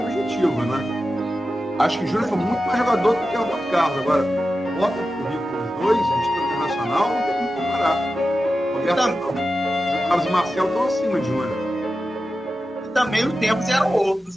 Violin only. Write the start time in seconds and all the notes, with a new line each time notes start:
0.00 F5
0.59 D#5
1.04 C#5
1.18 C5
2.34 F#5
3.22 F5
3.51 D#5
4.09 C#5
4.66 A#4
5.82 A#5
6.70 G#5
6.86 F5
7.00 F#5
7.58 F5
8.16 C#5
9.36 F5
10.26 D#5
10.56 C#5
11.18 C5
11.82 A4
13.06 G#4
13.22 C5
13.36 D#5
13.52 F#5
13.67 D#5
13.81 C5
13.96 G#4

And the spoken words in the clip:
objetiva, né? Acho que o Júnior foi muito mais jogador do que o Roberto Carlos. Agora, bota o currículo dos dois em título internacional, não tem como comparar. Roberto, então, Roberto Carlos e Marcelo estão acima de Júnior. E também os tempos eram outros,